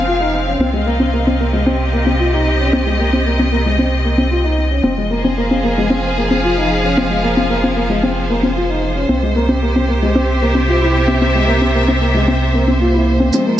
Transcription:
Already playing: F1 F3 C4 G#4 F5
0.07 F4
0.20 D#4
0.47 C#4
0.58 C2 C3 C4
0.72 G#3 D#5
0.86 A#3
1.00 C4
1.13 A#3
1.27 C4
1.40 A#3 G4
1.53 G#3
1.66 C4
1.93 A#3
2.06 C4
2.19 F4
2.34 D#4
2.59 C#4
2.73 C4
2.87 G#3
2.99 A#3
3.13 C4
3.26 A#3
3.39 C4
3.52 A#3
3.66 G#3
3.79 C4
4.05 A#3
4.18 C4
4.31 F4
4.44 D#4
4.71 C#4
4.84 F1 F3 C4
4.98 G#3
5.09 A#3 C5
5.15 G#4
5.24 C4
5.35 A#3 F5
5.51 C4
5.64 A#3
5.78 G#3
5.90 C4
6.17 A#3
6.31 C4
6.44 F4
6.57 D#4
6.84 C#4
6.97 C4
7.10 G#3
7.23 A#3
7.37 C4
7.50 A#3
7.63 C4
7.76 A#3
7.90 G#3
8.03 C4
8.30 A#3
8.43 C4
8.56 F4
8.69 D#4
8.96 C#4
9.09 C2 C3 C4
9.23 G#3
9.36 A#3
9.44 G4
9.49 C4
9.62 A#3
9.76 C4
9.89 A#3
10.02 G#3
10.15 C4
10.24 E5
10.42 A#3
10.55 C4
10.68 F4
10.82 E4
11.08 C4
11.22 C4
11.35 G#3
11.48 A#3
11.62 C4
11.75 A#3
11.88 C4
12.02 A#3
12.14 G#3
12.28 C4
12.53 A#3 C4
12.68 C4
12.79 A#3 F4
12.94 E4
13.20 C4
13.31 F1 F3 G#3 C4, riser, shaker
13.47 A#3 F4

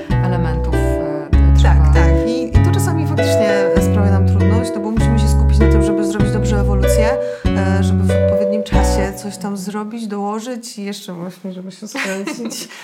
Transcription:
0.10 B1 B2
0.72 D4 E4 G4
1.33 C#2 C#3
1.95 C#4 E4 B4
2.54 G2 C#3
3.17 C#4 E4 B4 E5
3.49 B4
3.77 F#2 F#3
4.40 E4 F#4 A#4
4.97 C#2 C#3
5.60 E4 F#4 A#4
6.20 B1 B3
6.82 B4 C#5 D5
7.45 F#2 F#3
8.09 B4 C#5 D5
8.72 B1 B2 F#3 D4 B4 C#5 F#5

